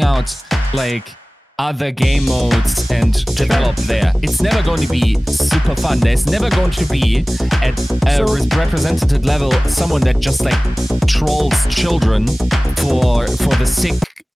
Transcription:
0.02 kick, closed hi-hat
0.15 clap
0.27 open hi-hat
0.40 closed hi-hat
0.52 kick, clap, closed hi-hat
0.65 closed hi-hat
0.77 open hi-hat
0.90 closed hi-hat
2.02 kick, closed hi-hat, crash, ride
2.15 B1
2.27 C#2, open hi-hat, ride
2.40 B1, closed hi-hat
2.52 kick, clap, closed hi-hat, ride
2.65 B1, closed hi-hat
2.77 B1, open hi-hat, ride
2.90 B1, closed hi-hat
3.02 kick, closed hi-hat, ride
3.15 B1, closed hi-hat
3.27 B1, open hi-hat, ride
3.40 B1, closed hi-hat
3.52 kick, clap, closed hi-hat, ride
3.65 B1, closed hi-hat
3.77 B1, open hi-hat, ride
3.90 B1, closed hi-hat
4.02 kick, closed hi-hat, ride
4.15 B1
4.27 B1, open hi-hat, ride
4.40 B1, closed hi-hat
4.52 kick, clap, closed hi-hat, ride
4.65 C#2, closed hi-hat
4.77 E2, open hi-hat, ride
4.90 E2, closed hi-hat
5.02 kick, closed hi-hat, ride
5.15 B1, closed hi-hat
5.27 D2, open hi-hat, ride
5.40 D2, closed hi-hat
5.52 kick, clap, closed hi-hat, ride
5.65 B1, closed hi-hat
5.77 B1, open hi-hat, ride
5.90 B1, open hi-hat
6.02 kick, closed hi-hat, ride
6.15 B1
6.27 C#2, open hi-hat, ride
6.40 B1, closed hi-hat
6.52 kick, clap, closed hi-hat, ride
6.65 B1, closed hi-hat
6.77 B1, open hi-hat, ride
6.90 B1, closed hi-hat
7.02 kick, closed hi-hat, ride
7.15 B1, closed hi-hat
7.27 B1, open hi-hat, ride
7.40 B1, closed hi-hat
7.52 kick, clap, closed hi-hat, ride
7.65 B1, closed hi-hat
7.77 B1, open hi-hat, ride
7.90 B1, closed hi-hat
8.02 kick, closed hi-hat, ride
8.15 B1
8.27 B1, open hi-hat, ride
8.40 B1, closed hi-hat
8.52 kick, clap, closed hi-hat, ride
8.65 C#2, closed hi-hat
8.77 E2, open hi-hat, ride
8.90 E2, closed hi-hat
9.02 kick, closed hi-hat, ride
9.15 B1, closed hi-hat
9.27 B1, kick, open hi-hat, ride
9.40 B1, closed hi-hat
9.52 kick, clap, closed hi-hat, ride
9.65 D2, closed hi-hat
9.77 D2, open hi-hat, ride
9.90 D2, open hi-hat
10.02 kick, closed hi-hat, ride
10.15 B1
10.27 C#2, open hi-hat, ride
10.40 B1, closed hi-hat
10.52 kick, clap, closed hi-hat, ride
10.65 B1, closed hi-hat
10.77 B1, open hi-hat, ride
10.90 B1, closed hi-hat
11.02 kick, closed hi-hat, ride
11.15 B1, closed hi-hat
11.27 B1, open hi-hat, ride
11.40 B1, closed hi-hat
11.52 kick, clap, closed hi-hat, ride
11.65 B1, closed hi-hat
11.77 B1, open hi-hat, ride
11.90 B1, closed hi-hat
12.02 kick, closed hi-hat, ride
12.15 B1
12.27 B1, open hi-hat, ride
12.40 B1, closed hi-hat
12.52 kick, clap, closed hi-hat, ride
12.65 C#2, closed hi-hat
12.77 E2, open hi-hat, ride
12.90 E2, closed hi-hat
13.02 kick, closed hi-hat, ride
13.15 B1, closed hi-hat
13.27 B1, open hi-hat, ride
13.40 B1, closed hi-hat
13.52 kick, clap, closed hi-hat, ride
13.65 B1, closed hi-hat
13.77 B1, open hi-hat, ride
13.90 B1, open hi-hat

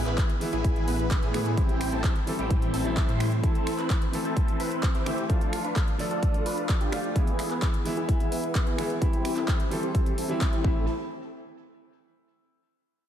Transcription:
Already playing: E3 G#3 B3 E4
0.06 A1 B3 E4 B4, clap, closed hi-hat
0.18 kick, clap, closed hi-hat
0.30 closed hi-hat
0.40 E3 G#3 B3 E4, open hi-hat
0.53 A1 B3 E4 G#4, closed hi-hat
0.64 kick, closed hi-hat
0.76 closed hi-hat
0.88 A1 B3 E4 B4, open hi-hat
0.99 closed hi-hat
1.11 kick, clap, closed hi-hat
1.23 A2 B3 E4 G#4, closed hi-hat
1.34 E3 G#3 B3 E4, finger snap, open hi-hat
1.46 closed hi-hat
1.56 A1 E3 G3 C4 E4 G4, kick, closed hi-hat
1.69 closed hi-hat
1.81 finger snap, open hi-hat
1.92 A1 C4 E4 A4, closed hi-hat
2.04 kick, clap, closed hi-hat
2.16 closed hi-hat
2.26 E3 G3 C4 A4, open hi-hat
2.39 A1 C4 E4 G4, closed hi-hat
2.50 kick, closed hi-hat
2.62 closed hi-hat
2.74 A1 C4 E4 A4, open hi-hat
2.84 E3 G3 C4 E4, closed hi-hat
2.97 kick, clap, closed hi-hat
3.09 A2 C4 E4 C5, closed hi-hat
3.20 finger snap, open hi-hat
3.32 closed hi-hat
3.42 E3 A3 C4 E4 A4, kick, closed hi-hat
3.55 closed hi-hat
3.67 finger snap, open hi-hat
3.78 C4 E4 B4, clap, closed hi-hat
3.90 kick, clap, closed hi-hat
4.02 closed hi-hat
4.12 E3 A3 C4 A4, open hi-hat
4.25 C4 E4 A4, closed hi-hat
4.37 kick, closed hi-hat
4.48 closed hi-hat
4.60 C4 E4 B4, open hi-hat
4.72 closed hi-hat
4.83 kick, clap, closed hi-hat
4.95 C4 E4 G4, closed hi-hat
5.06 E3 A3 C4 E4, finger snap, open hi-hat
5.18 closed hi-hat
5.29 F3 A3 D4 F4 A4, kick, closed hi-hat
5.41 closed hi-hat
5.53 finger snap, open hi-hat
5.65 D4 F4 B4, closed hi-hat
5.76 kick, clap, closed hi-hat
5.88 closed hi-hat
5.98 F3 A3 D4 A4, open hi-hat
6.11 D4 F4 A4, closed hi-hat
6.23 kick, closed hi-hat
6.34 closed hi-hat
6.46 D4 F4 B4, open hi-hat
6.58 closed hi-hat
6.69 kick, clap, closed hi-hat
6.81 D4 F4 G4, closed hi-hat
6.92 F3 A3 D4 F4, finger snap, open hi-hat
7.04 closed hi-hat
7.15 E3 G#3 B3 E4 G#4, kick, closed hi-hat
7.27 closed hi-hat
7.39 finger snap, open hi-hat
7.51 B3 E4 B4, clap, closed hi-hat
7.62 kick, clap, closed hi-hat
7.74 closed hi-hat
7.84 E3 G#3 B3 E4, open hi-hat
7.97 B3 E4 G#4, closed hi-hat
8.09 kick, closed hi-hat
8.20 closed hi-hat
8.32 B3 E4 B4, open hi-hat
8.44 closed hi-hat
8.55 kick, clap, closed hi-hat
8.67 B3 E4 G#4, closed hi-hat
8.78 E3 G#3 B3 E4, finger snap, open hi-hat
8.90 closed hi-hat
9.01 E3 G3 C4 E4 G4, kick, closed hi-hat
9.13 closed hi-hat
9.25 finger snap, open hi-hat
9.37 C4 E4 A4, clap, closed hi-hat
9.48 kick, clap, closed hi-hat
9.60 closed hi-hat
9.70 E3 G3 C4 A4, open hi-hat
9.83 C4 E4 G4, closed hi-hat
9.95 kick, closed hi-hat
10.06 closed hi-hat
10.18 C4 E4 A4, open hi-hat
10.28 E3 G3 C4 E4, closed hi-hat
10.41 kick, clap, closed hi-hat
10.53 C4 E4 G4, closed hi-hat
10.63 A1 E3 A3 C4 E4 A4, kick

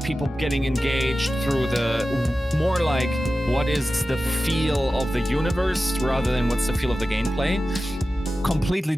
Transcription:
Already playing: B1 C#3 E3 G#3 B3 C#4 E4 D#5 E5 F#5
0.01 closed hi-hat
0.25 A#1 A#2 A#3 C#4 G#4 C#5 G5, kick
0.51 closed hi-hat
0.76 A#4, closed hi-hat
1.01 closed hi-hat
1.26 C#5, closed hi-hat
1.51 closed hi-hat
1.76 snare, closed hi-hat
2.00 closed hi-hat
2.25 C#2, kick, closed hi-hat
2.51 closed hi-hat
2.76 C5, closed hi-hat
3.00 closed hi-hat
3.25 A#1 A#2 A#3 C#4 G#4 C5, kick, closed hi-hat
3.75 A#4, snare, closed hi-hat
4.01 A#1, kick, closed hi-hat
4.25 A#2 A#3 C#4 G#4 C5
4.50 A4, closed hi-hat
4.75 F#1 F#3 A3 C#4 E4 A4 G#5, kick, closed hi-hat
5.00 closed hi-hat
5.25 closed hi-hat
5.50 F#1, kick, closed hi-hat
5.75 snare, closed hi-hat
6.00 closed hi-hat
6.25 E1, closed hi-hat
6.50 closed hi-hat
6.75 F#1 F#4, kick, closed hi-hat
7.00 closed hi-hat
7.25 F#3 C#4 E4 A4 G#5, closed hi-hat
7.75 snare, closed hi-hat
8.01 F#1, kick, closed hi-hat
8.26 F#3 C#4 E4 G#4 B4, open hi-hat
8.51 closed hi-hat

